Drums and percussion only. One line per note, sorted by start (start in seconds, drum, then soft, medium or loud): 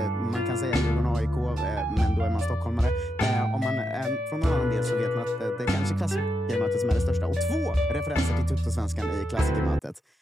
0.32 closed hi-hat soft
0.73 snare medium
0.73 closed hi-hat medium
1.15 closed hi-hat soft
1.56 closed hi-hat soft
1.97 kick medium
1.97 closed hi-hat medium
2.38 closed hi-hat soft
2.79 kick medium
2.79 closed hi-hat medium
3.20 snare medium
3.20 closed hi-hat medium
3.62 closed hi-hat medium
4.02 closed hi-hat medium
4.43 kick loud
4.43 closed hi-hat medium
4.84 closed hi-hat medium
5.26 closed hi-hat soft
5.67 snare medium
5.67 closed hi-hat medium
6.08 closed hi-hat soft
6.49 closed hi-hat soft
6.90 kick medium
6.90 closed hi-hat medium
7.33 closed hi-hat soft
7.74 kick medium
7.74 closed hi-hat soft
8.16 snare medium
8.16 closed hi-hat medium
8.57 closed hi-hat medium
8.98 closed hi-hat soft
9.39 kick medium
9.39 closed hi-hat medium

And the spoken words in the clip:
Man kan säga Djurgården-AIK, men då är man stockholmare. Om man är från en annan del så vet man att det är kanske klassikermötet som är det största. Och två referenser till Tuttosvenskan i klassikermötet.